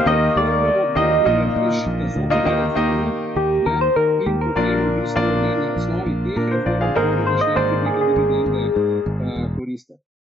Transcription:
<<
  \new Staff \with { instrumentName = "Soft synth lead" } { \time 4/4 \key ees \major \tempo 4 = 100 ees''8 d''4 ees''4. r4 | r4. g'8 bes'16 c''16 bes'8 g'16 bes'8.~ | bes'4.~ bes'16 r4. r16 bes'8 | c''16 ees''16 c''8 aes'16 aes'2~ aes'8 r16 | }
  \new Staff \with { instrumentName = "Grand piano" } { \time 4/4 \key ees \major << { r1 | r1 | r2 r8 <d' bes'>16 c''16 <f' d''>16 <aes' f''>8 r16 | r1 | } \\ { <bes ees' g' ees''>4 r8 <bes ees' g' ees''>8 <bes ees' f' ees''>4. r16 <bes ees' f' ees''>16 | <bes ees' g' ees''>16 r16 <bes ees' g' ees''>4~ <bes ees' g' ees''>16 r4. r16 <bes d' f' d''>8~ | <bes d' f' d''>16 r16 <bes d' f' d''>4~ <bes d' f' d''>16 r4. r16 <bes ees' aes' c''>8~ | <bes ees' aes' c''>16 r16 <bes ees' aes' d''>4~ <bes ees' aes' d''>16 r2 r16 | } >> }
  \new Staff \with { instrumentName = "Grand piano" } { \clef bass \time 4/4 \key ees \major ees4. r8 bes,4. r8 | ees4. r2 bes,8~ | bes,4 r2 r8 aes,8~ | aes,4 r2. | }
  \new Staff \with { instrumentName = "Fretless electric bass" } { \clef bass \time 4/4 \key ees \major ees,8 ees,8. r16 ees,8 bes,,8 bes,8 bes,,8 d,8 | ees,8 ees,8. r16 ees,8 ees,8 ees8 ees,8 bes,,8~ | bes,,8 bes,,8. r16 bes,,8 bes,,8 bes,8 bes,,8 aes,,8~ | aes,,8 aes,,8. r16 aes,,8 aes,,8 aes,8 aes,,8 fes,,8 | }
>>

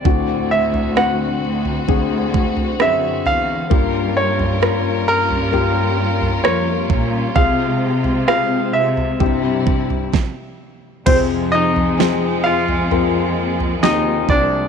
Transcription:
<<
  \new Staff \with { instrumentName = "Grand piano" } { \time 4/4 \key f \minor \tempo 4 = 66 d''8 e''8 fis''4. r8 e''8 f''8~ | f''8 des''4 bes'4. des''4 | f''4 f''8 e''4. r4 | <c' c''>8 <ees' ees''>4 <f' f''>4. <ees' ees''>8 <d' d''>8 | }
  \new Staff \with { instrumentName = "Felt piano" } { \time 4/4 \key f \minor <c' d' fis'>4 <c' d' fis'>4 <c' d' aes'>4 <c' d' aes'>4 | <bes f' g'>4 <bes f' bes'>4 <bes f' g'>4 <bes f' bes'>4 | <c' f' aes'>4 <c' f' aes'>4 <c' e' g'>4 r4 | <c' f' g' aes'>4 <c' f' aes'>4 <c' f' bes'>4 <c' f' g'>4 | }
  \new Staff \with { instrumentName = "Felt piano" } { \clef bass \time 4/4 \key f \minor a,4. r2 r8 | <g, g>4. r2 r8 | c4. r8 g,4 r4 | c4. r2 r8 | }
  \new Staff \with { instrumentName = "String section" } { \time 4/4 \key f \minor << { <d fis'>1 | <g des' bes'>1 | aes2 <c e'>4 r4 | <f aes>1 | } \\ { c'1 | f'1 | c'2 g4 r4 | c'2 bes2 | } >> }
  \new Staff \with { instrumentName = "Cello section" } { \clef bass \time 4/4 \key f \minor d,4. d,8 d,4 fis,8 e,8 | g,4. g,4. f,8 bes,8 | c4. c8 c4 r4 | f,4. f,4. ees,8 c,8 | }
  \new DrumStaff \with { instrumentName = "Drums" } \drummode { \time 4/4 <bd tomfh>8. tomfh16 ss8. tomfh16 <bd tomfh>8 bd16 tomfh16 ss8 tomfh8 | <bd tomfh>8. tomfh16 ss8. tomfh16 tomfh8. tomfh16 ss8 <bd tomfh>8 | <bd tomfh>8. tomfh16 ss8. tomfh16 <bd tomfh>8 bd16 tomfh16 <bd sn>4 | <cymc bd tomfh>8. tomfh16 sn8. tomfh16 tomfh8. tomfh16 sn8 <bd tomfh>8 | }
>>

